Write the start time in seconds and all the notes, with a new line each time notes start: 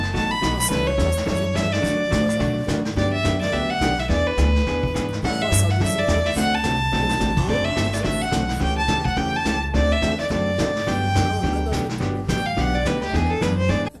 Already playing: F#1 A5
0.03 snare
0.14 A1 B2 F#3 A3 D#4 F#4 A5, brush sweep, kick, snare
0.31 B5
0.41 B1 B2 F#3 A3 D#4 F#4, kick, snare, hi-hat pedal
0.59 B5, snare
0.70 C#2 E3 G3 C#4 E4 A4 B4, brush sweep, kick, snare
0.87 C#5
0.98 E2 E3 G3 C#4 E4 A4, kick, snare, hi-hat pedal
1.16 snare
1.26 F#2 E3 G3 C#4 E4 A4 C#5, brush sweep, kick, snare
1.54 G2 E3 G3 C#4 E4 A4 E5, kick, snare, hi-hat pedal
1.73 D5, snare
1.82 D3 F#3 A3 D4 F#4, brush sweep, kick, snare
2.11 A2 D3 F#3 A3 D4 F#4, kick, snare, hi-hat pedal
2.29 snare
2.39 B2 D3 F#3 A3 D4 F#4, brush sweep, kick, snare
2.68 A2 D3 F#3 A3 D4 F#4, kick, snare, hi-hat pedal
2.85 snare
2.96 G2 D3 F#3 B3 D4 G4 D5, brush sweep, kick, snare
3.13 E5
3.24 F#2 D3 F#3 B3 D4 G4, kick, snare, hi-hat pedal
3.41 D5, snare
3.52 D2 D3 F#3 B3 D4 G4 E5, brush sweep, kick, snare
3.70 F#5
3.81 B1 D3 F#3 B3 D4 G4, kick, snare, hi-hat pedal
3.98 E5, snare
4.09 E2 E3 B3 D4 G#4 D5, brush sweep, kick, snare
4.27 B4
4.37 D2 E3 B3 D4 G#4, kick, snare, hi-hat pedal
4.55 snare
4.66 E2 E3 B3 D4 G#4, brush sweep, kick, snare
4.83 kick
4.94 G#2 E3 B3 D4 G#4, kick, snare, hi-hat pedal
5.12 snare
5.23 A2 E3 G3 C#4 E4 A4 F#5, brush sweep, kick, snare
5.41 E5
5.51 G2 E3 G3 C#4 E4 A4, kick, snare, hi-hat pedal
5.69 F#5, snare
5.80 F#2 E3 G3 C#4 E4 A4 E5, brush sweep, kick, snare
5.99 D5
6.08 E2 E3 G3 C#4 E4 A4, kick, snare, hi-hat pedal
6.25 E5, snare
6.36 D2 D3 A3 C4 F#4 A4 F#5, brush sweep, kick, snare
6.55 A5
6.63 C2 D3 A3 C4 F#4 A4, kick, snare, hi-hat pedal
6.92 B1 D3 A3 C4 F#4 A4, snare
7.09 snare
7.20 A1 D3 A3 C4 F#4 A4, snare, hi-hat pedal
7.37 kick, crash
7.48 F#1 D3 A3 C4 F#4 A4 D5, brush sweep, kick, snare
7.65 E5
7.76 G1 D3 A3 C4 F#4 A4, kick, snare, hi-hat pedal
7.93 D5, snare
8.04 A1 D3 A3 C4 F#4 A4 E5, brush sweep, kick, snare
8.21 F#5
8.31 B1 D3 A3 C4 F#4 A4, kick, snare, hi-hat pedal
8.49 snare
8.59 C#2 C#3 E3 A3 C#4 G4 G5, brush sweep, kick, snare
8.78 A5
8.88 D2 C#3 E3 A3 C#4 G4, kick, snare, hi-hat pedal
9.05 F#5, kick
9.16 E2 C#3 E3 A3 C#4 G4 G5, brush sweep, kick, snare
9.36 A5
9.45 C#2 C#3 E3 A3 C#4 G4, kick, snare, hi-hat pedal
9.74 D2 D3 A3 C4 F#4 A4 D5, brush sweep, kick, snare
9.92 E5
10.02 E2 D3 A3 C4 F#4 A4, kick, snare, hi-hat pedal
10.19 D5, snare
10.30 F#2 D3 A3 C4 F#4 A4 D5, brush sweep, kick, snare
10.58 A2 D3 A3 C4 F#4 A4, kick, snare, hi-hat pedal
10.75 snare
10.87 G2 D3 F#3 B3 D4 G4 G5, brush sweep, kick, snare
11.15 F#2 D3 F#3 B3 D4 G4, kick, snare, hi-hat pedal
11.43 D2 D3 F#3 B3 D4 G4, brush sweep, kick, snare
11.72 B1 D3 F#3 B3 D4 G4, kick, snare, hi-hat pedal
11.89 snare
12.00 G1 D3 F#3 B3 D4 G4, brush sweep, kick, snare
12.28 A1 D3 F#3 B3 D4 G4 G5, kick, snare, hi-hat pedal
12.46 F5
12.57 B1 D3 F#3 B3 D4 G4 F#5, brush sweep, kick, snare
12.75 D5
12.85 D2 D3 F#3 B3 D4 G4 B4, kick, snare, hi-hat pedal
13.02 G4, snare
13.13 E2 E3 B3 D4 G#4, brush sweep, kick, snare
13.30 A4
13.41 F#2 E3 B3 D4 G#4 B4, kick, snare, hi-hat pedal
13.57 C5
13.69 G#2 E3 B3 D4 G#4 D5, brush sweep, kick, snare